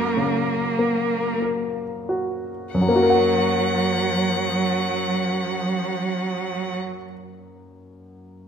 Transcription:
Already playing: F#2 A#3 F#4 A#4
0.17 C#3
0.79 A#3
1.42 A#4
2.09 F#4
2.74 F#2 F#3 F#5
2.81 F#3
2.89 A#3
2.96 F#4
3.03 A#4
3.10 F#5

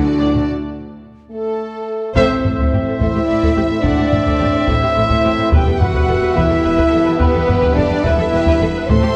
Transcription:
Already playing: D2 D3 D4 D5
0.05 A3 F#4 D5 A5
0.19 A2 F#3 D4 A4 D5 F#5
0.33 A3 F#4 D5 A5, taiko low-mid
1.31 A3 A4
2.14 A1 A2 C4 A4 C5 E5, taiko
2.18 A2
2.30 A2 G4
2.44 A1 A2 A4, taiko low
2.58 A2 A4, taiko
2.71 A1 A2 G4, taiko low
2.86 A2 A4
2.98 A1 A2 E4 A4 C5 E5, taiko
3.15 A2 G4
3.27 A1 A2 A4 D5
3.42 A2 A4, taiko
3.55 A1 A2 G4 E5
3.70 A2 A4
3.81 A1 A2 D4 A4 D5 F#5, taiko
3.97 A2 G4
4.11 A1 A2 A4 E5, taiko low
4.25 A2 A4, taiko
4.39 A1 A2 G4 D5, taiko low
4.53 A2 A4
4.66 A1 A2 E4 A4 C5 E5, taiko
4.82 A2 G4
4.95 A1 A2 A4 E5
5.09 A2 A4, taiko
5.24 A1 A2 G4 C5
5.38 A2 A4
5.51 E1 E2 G2 B3 G4 B4 E5 G5, taiko
5.66 E2 A4
5.79 E1 E2 F#4 B4 F#5, taiko low
5.94 E2 B4, taiko
6.08 E1 E2 A4, taiko low
6.22 E2 B4
6.35 E1 E2 E4 G4 B4 E5, taiko
6.49 E2 A4
6.64 E1 E2 B4
6.77 E2 B4, taiko
6.90 E1 E2 A4
7.04 E2 B4
7.18 E1 E2 B3 G4 B4, taiko
7.34 E2 A4
7.46 E1 E2 B4, taiko low
7.61 E2 B4, taiko
7.74 E1 E2 D4 A4 D5, taiko low
7.89 E2 B4
8.02 E1 E2 E4 A4 B4 E5, taiko
8.17 E2 A4
8.31 E1 E2 G4 B4
8.45 E2 B4, taiko
8.59 E1 E2 A4 B4
8.72 E2 B4
8.87 A1 A2 A3 A4 C5 E5 C6, taiko
9.02 A2 G4

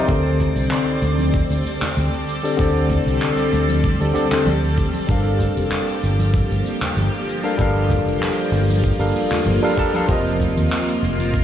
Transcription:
Already playing: C4 D5
0.07 D2 D3 G3 C4 G4 A4, kick, cabasa
0.11 D5
0.26 cabasa
0.40 kick, low conga, cabasa
0.56 C2, open hi-hat, cabasa
0.71 clap, cabasa
0.87 open hi-hat, cabasa
1.02 D2, cabasa
1.19 open hi-hat, high conga, cabasa
1.34 kick, cabasa
1.51 D2, open hi-hat, cabasa
1.66 cabasa
1.82 clap, open hi-hat, low conga, cabasa
1.97 D2, cabasa
2.13 cabasa
2.29 cabasa
2.43 D3 C4 G4 A4 D5, open hi-hat, cabasa
2.57 D2 D3 C4 G4 A4, kick, cabasa
2.61 D5
2.76 open hi-hat, cabasa
2.90 kick, low conga, cabasa
3.06 C2, open hi-hat, cabasa
3.22 clap, cabasa
3.38 open hi-hat, cabasa
3.53 D2, cabasa
3.69 open hi-hat, high conga, cabasa
3.84 kick, cabasa
4.00 D2 D3 C4 G4 A4 D5, open hi-hat, cabasa
4.13 D3 C4 G4 A4 D5, cabasa
4.31 D3 C4 G4 A4 C5, clap, open hi-hat, low conga, cabasa
4.46 D2, high conga, cabasa
4.64 cabasa
4.77 kick, cabasa
4.94 open hi-hat, high conga, cabasa
5.07 G1 F3 G3 A#3 D4 G4 A4 A#4, kick, cabasa
5.11 F5
5.26 cabasa
5.40 kick, low conga, cabasa
5.57 F1, open hi-hat, cabasa
5.71 clap, cabasa
5.88 open hi-hat, cabasa
6.03 G1, cabasa
6.19 open hi-hat, high conga, cabasa
6.34 kick, cabasa
6.50 G1, open hi-hat, cabasa
6.66 cabasa
6.82 clap, open hi-hat, low conga, cabasa
6.97 G1, cabasa
7.14 cabasa
7.29 cabasa
7.43 G3 D4 A4 A#4 F5, open hi-hat, cabasa
7.58 G1 G3 D4 F4 A4 A#4, kick, cabasa
7.62 F5
7.76 cabasa
7.90 kick, low conga, cabasa
8.06 F1, open hi-hat, cabasa
8.22 clap, cabasa
8.39 open hi-hat, cabasa
8.52 G1, cabasa
8.69 open hi-hat, high conga, cabasa
8.84 kick, cabasa
8.99 G1 G3 D4 A4 A#4 F5, open hi-hat, cabasa
9.16 cabasa
9.31 clap, open hi-hat, low conga, cabasa
9.45 G1, high conga, cabasa
9.62 G3 D4 A4 A#4 F5, cabasa
9.77 G3 D4 A4 A#4 A5, kick, cabasa
9.94 G3 D4 A4 A#4 F5, open hi-hat, high conga, cabasa
10.07 F1 D#3 F3 C4 G4 A#4 D#5, kick, cabasa
10.26 cabasa
10.40 kick, low conga, cabasa
10.57 D#2, open hi-hat, cabasa
10.72 clap, cabasa
10.88 open hi-hat, cabasa
11.03 F1, cabasa
11.18 open hi-hat, high conga, cabasa
11.34 kick, cabasa

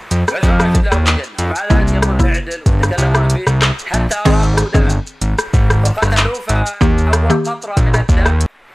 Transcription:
0.11 F2, closed hi-hat, shaker
0.28 cross-stick, shaker
0.43 F2, kick, shaker
0.60 cross-stick, shaker
0.75 kick, closed hi-hat, shaker
0.92 D#2, cross-stick, shaker
1.06 clap, shaker
1.24 shaker
1.38 F2, closed hi-hat, shaker
1.56 shaker
1.70 C2 C3 A#3 E4, kick, shaker
1.88 shaker
2.02 cross-stick, closed hi-hat, shaker
2.19 C3 A#3 E4, kick, shaker
2.34 shaker
2.51 shaker
2.66 G1, kick, closed hi-hat, shaker
2.83 cross-stick, shaker
2.98 C2, shaker
3.15 cross-stick, shaker
3.30 closed hi-hat, shaker
3.47 C2, cross-stick, shaker
3.62 cross-stick, clap, shaker
3.79 shaker
3.94 A#1, closed hi-hat, shaker
4.11 shaker
4.25 G#1 D#3 C4 G#4, kick, crash, shaker
4.43 shaker
4.57 cross-stick, closed hi-hat, shaker
4.74 G1 D#3 C4 G#4, kick, shaker
4.90 shaker
5.07 shaker
5.21 G#1, closed hi-hat, shaker
5.38 cross-stick, shaker
5.54 G#1, kick, shaker
5.70 cross-stick, shaker
5.85 closed hi-hat, shaker
6.02 G1, cross-stick, shaker
6.17 clap, shaker
6.34 shaker
6.49 G#1, closed hi-hat, shaker
6.66 shaker
6.81 D#2 D#3 A#3 G4, kick, shaker
6.98 shaker
7.13 cross-stick, closed hi-hat, shaker
7.30 D#3 A#3 G4, shaker
7.45 shaker
7.62 shaker
7.77 A#1, kick, closed hi-hat, shaker
7.94 cross-stick, shaker
8.09 D#2, kick, shaker
8.26 cross-stick, shaker
8.41 closed hi-hat, shaker

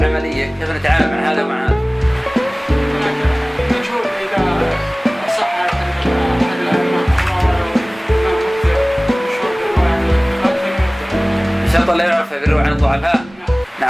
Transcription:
Already playing: F#4
0.00 A#3 E4 G4 A#4, kick
0.20 ride
0.32 F#1, ride
0.66 ride
0.88 A#1, kick, ride
0.99 F#3 A#3 E4 G5, snare, hi-hat pedal, ride
1.34 G#4, ride
1.68 B1 A4, kick, ride
2.01 kick, ride
2.26 C#5
2.36 C#5, snare, hi-hat pedal, ride
2.68 D3 B3 C#4 A4, kick, ride
2.90 ride
3.02 A4, ride
3.24 kick
3.35 ride
3.58 C#2 B4
3.70 snare, hi-hat pedal, ride
4.04 D5, snare, ride
4.37 G#1 F#3 B3 D4 G#4, ride
4.61 B4
4.71 C#5, ride
4.94 ride
5.05 D5, snare, hi-hat pedal, ride
5.22 D#5
5.28 E5
5.39 F5, ride
5.72 C#2, ride
6.05 F3 B3 C#4 A4, ride
6.28 B1
6.40 snare, hi-hat pedal, ride
6.71 F3 B3 C#4 A4, ride
6.97 snare
7.07 F#1, kick, ride
7.40 A3 E4 G#4, kick, ride
7.75 snare, hi-hat pedal, ride
8.08 A4, kick, ride
8.29 ride
8.40 ride
8.64 kick
8.75 C#5, ride
8.97 G#1
9.08 B4, snare, hi-hat pedal, ride
9.42 A4, snare, ride
9.64 G#4
9.75 C#2 G3 B3 E4 G4, kick, ride
10.08 B4, kick, snare, ride
10.43 C#5, snare, hi-hat pedal, ride
10.77 kick, ride
10.99 ride
11.10 F#1 G3 A#3 E4, ride
11.45 ride
11.66 A#1, kick, ride
11.78 snare, hi-hat pedal, ride
12.12 snare, ride
12.46 B1 D3 A3 C#4, kick, ride
12.79 kick, snare, ride
13.14 snare, hi-hat pedal, ride
13.47 B4, kick, ride

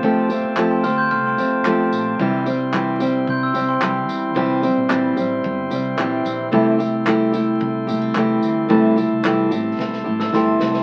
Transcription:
Already playing: C4 F4 C5 G5 A5
0.03 F2 F3 A3 C4 G4, kick
0.29 A3 C4 G4, tambourine
0.43 E2
0.56 F2 F3 A3 C4 G4, clap
0.70 G5 C6
0.83 D2 A3 C4 G4 C6 F6, tambourine
0.98 C6 G6
1.11 C2 A3 C6 F6, kick
1.27 G5 C6
1.38 F2 A3 C4 G4, tambourine
1.65 E2 F3 A3 C4 G4, clap
1.92 A#1 C4, tambourine
2.19 C2 C3 E3 G3 C4 E4 G4 C6, kick
2.46 G3 C4 G4, tambourine
2.73 E3 G3 C4 G4, clap
3.00 G3 C4 G4, tambourine
3.27 C3 G3 C6 G6, kick
3.43 E6
3.54 C2 G3 C4 G4, tambourine
3.68 G5 C6
3.81 C2 E3 G3 C4 G4, clap
4.08 E2 C4, tambourine
4.35 C2 C3 E3 G3 C4 G4, kick
4.62 G3 C4 G4, tambourine
4.77 A#1
4.88 A#1 E3 G3 C4 G4, clap
5.17 A1 G3 C4 G4, tambourine
5.44 G1 G3, kick
5.70 C2 G3 C4 G4, tambourine
5.97 A#1 E3 G3 C4 G4, clap
6.25 A#1 C4, tambourine
6.52 C2 C3 E3 G3 A3 E4 G4 A4 G5, kick
6.78 A3 C4 E4 G4, tambourine
7.05 E3 G3 A3 E4 G4, clap
7.32 A3 C4 E4 G4, tambourine
7.60 C3 G3, kick
7.87 C2 A3 A#3 E4 G4, tambourine
8.01 C4
8.14 C2 E3 G3 A3 E4 G4, clap
8.42 D2 C4, tambourine
8.69 C2 C3 E3 G3 A3 E4 G4 A5, kick
8.96 A3 C4 E4 G4, tambourine
9.12 C2
9.23 C2 E3 G3 A3 E4 G4, clap
9.51 A1 A3 C4 E4 G4, tambourine
9.79 E1 G3, kick, snare
9.93 snare
10.04 A1 A3 C4 E4 G4
10.19 A5 E6, snare
10.32 G1 E3 G3 A3 E4 G4 G5 C6, snare
10.46 A5
10.60 C2 C4, snare
10.74 snare

